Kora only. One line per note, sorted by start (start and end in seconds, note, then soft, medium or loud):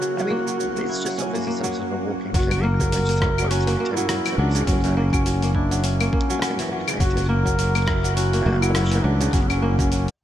0.00 2.23 C#3 medium
0.00 0.17 F#3 medium
0.00 0.30 A#3 medium
0.00 0.59 C#4 medium
0.00 0.12 E4 medium
0.18 0.45 F#3 medium
0.30 0.76 A#3 medium
0.47 0.58 F#3 medium
0.59 1.04 F#3 medium
0.76 1.34 A#3 medium
0.89 2.46 E4 medium
1.05 1.62 F#3 medium
1.18 2.92 C#4 medium
1.34 1.47 A#3 medium
1.47 2.63 A#3 medium
1.64 2.33 F#3 medium
2.35 2.50 F#3 loud
2.51 2.79 F#3 medium
2.63 3.09 A#3 loud
2.80 2.91 F#3 medium
2.92 3.37 F#3 medium
3.09 3.67 A#3 medium
3.22 4.78 E4 medium
3.38 3.96 F#3 medium
3.51 5.25 C#4 medium
3.67 3.80 A#3 medium
3.80 4.96 A#3 loud
3.97 4.08 F#3 loud
4.09 4.37 F#3 medium
4.26 4.58 E3 medium
4.39 4.58 F#3 medium
4.55 6.86 C#3 medium
4.68 4.83 F#3 medium
4.84 5.12 F#3 medium
4.97 5.42 A#3 loud
5.13 5.25 F#3 medium
5.26 5.70 F#3 medium
5.42 6.00 A#3 medium
5.55 7.11 E4 medium
5.71 6.29 F#3 medium
5.84 7.58 C#4 medium
6.01 6.13 A#3 medium
6.13 7.28 A#3 loud
6.30 6.41 F#3 loud
6.42 6.70 F#3 medium
6.59 6.91 E3 medium
6.71 6.91 F#3 medium
6.88 9.19 C#3 medium
7.00 7.15 F#3 loud
7.16 7.44 F#3 medium
7.29 7.74 A#3 loud
7.45 7.57 F#3 loud
7.58 8.03 F#3 medium
7.75 8.33 A#3 medium
7.87 9.44 E4 medium
8.04 8.61 F#3 medium
8.16 9.90 C#4 medium
8.33 8.45 A#3 medium
8.46 9.62 A#3 loud
8.62 8.74 F#3 loud
8.75 9.03 F#3 medium
8.92 9.24 E3 medium
9.04 9.24 F#3 medium
9.21 10.11 C#3 medium
9.33 9.49 F#3 medium
9.50 9.78 F#3 medium
9.62 10.08 A#3 loud
9.79 9.91 F#3 medium
9.92 10.11 F#3 medium